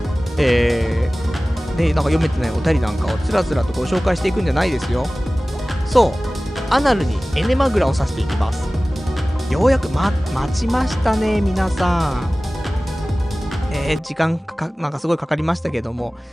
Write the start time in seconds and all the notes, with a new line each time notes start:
Already playing: D#3 D#4
0.04 A#2 F#3 F#4 D#5 F#5, kick, closed hi-hat, tambourine
0.15 D#2 A#4, closed hi-hat, tambourine
0.26 D#2 A#4, open hi-hat, tambourine
0.37 D#2 D#5 F#5, closed hi-hat, tambourine
0.48 A#4, kick, clap, closed hi-hat, tambourine
0.59 D#2 A#4, closed hi-hat
0.70 D#2 D#5 F#5, open hi-hat, tambourine
0.81 D#2 A#4, closed hi-hat, tambourine
0.91 A#4, kick, closed hi-hat, tambourine
1.02 D#2 D#5 F#5, closed hi-hat, tambourine
1.13 D#2 A#4, open hi-hat, tambourine
1.24 D#2 A#4, closed hi-hat, tambourine
1.35 F5 G#5, kick, clap, closed hi-hat, tambourine
1.46 D#2 A#4, closed hi-hat, tambourine
1.57 D#2 D#5 F#5, open hi-hat, tambourine
1.68 D#1 A#4, closed hi-hat, tambourine
1.78 F#4 D#5, kick, closed hi-hat, tambourine
1.89 D#2 D#4, closed hi-hat, tambourine
2.00 D#2 D#4, open hi-hat, tambourine
2.11 D#2 F#4 D#5, closed hi-hat, tambourine
2.22 D#4, kick, clap, closed hi-hat, tambourine
2.33 D#2 D#4, closed hi-hat
2.44 D#2 F#4 D#5, open hi-hat, tambourine
2.55 D#2 D#4, closed hi-hat, tambourine
2.65 D#4, kick, closed hi-hat, tambourine
2.76 D#2 F#4 D#5, closed hi-hat, tambourine
2.87 D#2 D#4, open hi-hat, tambourine
2.98 D#2 D#4, closed hi-hat, tambourine
3.09 C#5 F5, kick, clap, closed hi-hat, tambourine
3.20 D#2 D#4, closed hi-hat, tambourine
3.30 D#2 F#4 D#5, open hi-hat, tambourine
3.41 D#1 D#4, closed hi-hat, tambourine
3.52 B2 D#3 D#4 D#5 F#5, kick, closed hi-hat, tambourine
3.63 B1 B4, closed hi-hat, tambourine
3.74 B1 B4, open hi-hat, tambourine
3.85 B1 D#5 F#5, closed hi-hat, tambourine
3.96 B4, kick, clap, closed hi-hat, tambourine
4.07 B1 B4, closed hi-hat
4.17 B1 D#5 F#5, open hi-hat, tambourine
4.28 B1 B4, closed hi-hat, tambourine
4.39 B4, kick, closed hi-hat, tambourine
4.50 B1 D#5 F#5, closed hi-hat, tambourine
4.61 B1 B4, open hi-hat, tambourine
4.72 B1 B4, closed hi-hat, tambourine
4.83 B4 G#5, kick, clap, closed hi-hat, tambourine
4.94 B1 B4, closed hi-hat, tambourine
5.04 B1 D#5 F#5, open hi-hat, tambourine
5.15 F#1 B4, closed hi-hat, tambourine
5.26 G#3 G#4 B4 D#5, kick, closed hi-hat, tambourine
5.37 G#1 G#4, closed hi-hat, tambourine
5.48 G#1 G#4, open hi-hat, tambourine
5.59 G#1 B4 D#5, closed hi-hat, tambourine
5.70 G#4, kick, clap, closed hi-hat, tambourine
5.81 G#1 G#4, closed hi-hat
5.91 G#1 B4 D#5, kick, open hi-hat, tambourine
6.02 G#1 G#4, closed hi-hat, tambourine
6.13 G#4, closed hi-hat, tambourine
6.24 G#1 B4 D#5, closed hi-hat, tambourine
6.35 G#1 G#4, open hi-hat, tambourine
6.46 G#1 G#4, closed hi-hat, tambourine
6.57 G#4 B4, clap, closed hi-hat, tambourine
6.67 G#1 G#4, closed hi-hat, tambourine
6.78 A#1 F#4 A#4, open hi-hat, tambourine
6.89 G#1 G#4, closed hi-hat, tambourine
7.00 A#2 F#3 F#4 D#5 F#5, kick, closed hi-hat, tambourine, crash
7.11 D#2 A#4, closed hi-hat, tambourine
7.22 D#2 A#4, open hi-hat, tambourine
7.33 D#2 D#5 F#5, closed hi-hat, tambourine
7.44 A#4, kick, clap, closed hi-hat, tambourine
7.54 D#2 A#4, closed hi-hat
7.65 D#2 D#5 F#5, open hi-hat, tambourine
7.76 D#2 A#4, closed hi-hat, tambourine
7.87 A#4, kick, closed hi-hat, tambourine
7.98 D#2 D#5 F#5, closed hi-hat, tambourine
8.09 D#2 A#4, open hi-hat, tambourine
8.20 D#2 A#4, closed hi-hat, tambourine
8.31 F5 G#5, kick, clap, closed hi-hat, tambourine
8.41 D#2 A#4, closed hi-hat, tambourine
8.52 D#2 D#5 F#5, open hi-hat, tambourine
8.63 D#1 A#4, closed hi-hat, tambourine
8.74 F#4 D#5, kick, closed hi-hat, tambourine
8.85 D#2 D#4, closed hi-hat, tambourine
8.96 D#2 D#4, open hi-hat, tambourine
9.07 D#2 F#4 D#5, closed hi-hat, tambourine
9.17 D#4, kick, clap, closed hi-hat, tambourine
9.28 D#2 D#4, closed hi-hat
9.39 D#2 F#4 D#5, open hi-hat, tambourine
9.50 D#2 D#4, closed hi-hat, tambourine
9.61 D#4, kick, closed hi-hat, tambourine
9.72 D#2 F#4 D#5, closed hi-hat, tambourine
9.83 D#2 D#4, open hi-hat, tambourine
9.93 D#2 D#4, closed hi-hat, tambourine
10.04 C#5 F5, kick, clap, closed hi-hat, tambourine
10.15 D#2 D#4, closed hi-hat, tambourine
10.26 D#2 F#4 D#5, open hi-hat, tambourine
10.37 D#1 D#4, closed hi-hat, tambourine
10.48 B2 D#5 F#5, kick, closed hi-hat, tambourine
10.59 B1 B4, closed hi-hat, tambourine
10.70 B1 B4, open hi-hat, tambourine
10.81 B1 D#5 F#5, closed hi-hat, tambourine
10.91 B4, kick, clap, closed hi-hat, tambourine
11.02 B1 B4, closed hi-hat
11.13 B1 D#5 F#5, open hi-hat, tambourine
11.24 B1 B4, closed hi-hat, tambourine
11.35 B4, kick, closed hi-hat, tambourine
11.46 B1 D#5 F#5, closed hi-hat, tambourine
11.57 B1 B4, open hi-hat, tambourine
11.68 B1 B4, closed hi-hat, tambourine
11.78 B4 G#5, kick, clap, closed hi-hat, tambourine
11.89 B1 B4, closed hi-hat, tambourine
12.00 B1 D#5 F#5, open hi-hat, tambourine
12.11 F#1 B4, closed hi-hat, tambourine
12.22 D#3 G#3 G#4 B4 G#5, kick, closed hi-hat, tambourine
12.33 G#1 G#4, closed hi-hat, tambourine
12.44 G#1 G#4, open hi-hat, tambourine
12.54 G#1 B4 G#5, closed hi-hat, tambourine
12.65 G#4, kick, clap, closed hi-hat, tambourine
12.76 G#1 G#4, closed hi-hat
12.87 G#1 B4 G#5, open hi-hat, tambourine
12.98 G#1 G#4, closed hi-hat, tambourine
13.09 G#4, kick, closed hi-hat, tambourine
13.20 G#1 B4 G#5, closed hi-hat, tambourine
13.31 G#1 G#4, open hi-hat, tambourine
13.41 G#1 G#4, closed hi-hat, tambourine
13.52 G#4 F5, kick, clap, closed hi-hat, tambourine
13.63 G#1 G#4, closed hi-hat, tambourine
13.74 A#1 B4 D#5, open hi-hat, tambourine
13.85 G#1 G#4, closed hi-hat, tambourine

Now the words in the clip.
えー、で、なんか読めてないお便りなんかをつらつらとご紹介していくんじゃないですよ。そう、アナルにエネマグラを刺していきます。ようやく、ま、待ちましたね、皆さん。えー、時間かなんかすごいかかりましたけども。